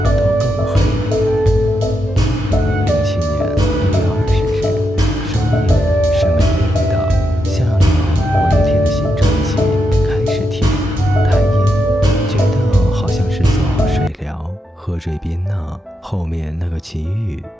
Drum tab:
HH |x-x-x-x-x-x-x-x-|x-x-x-x-x-x-x-x-|x-x-x-x-x-x-x-x-|x-x-x-x-x-x-x-x-|
SD |----o-------o---|----o----o--o---|----o-------o---|----o-------o---|
FT |----------------|----------------|--o----------oo-|--o----------oo-|
BD |o---o---o---o-o-|----o---o---o---|o---o---o---o---|o---o---o---o---|

HH |x-x-x-x-x-x-x-x-|
SD |----o-------o---|
FT |--o----------oo-|
BD |o---o---o---o-o-|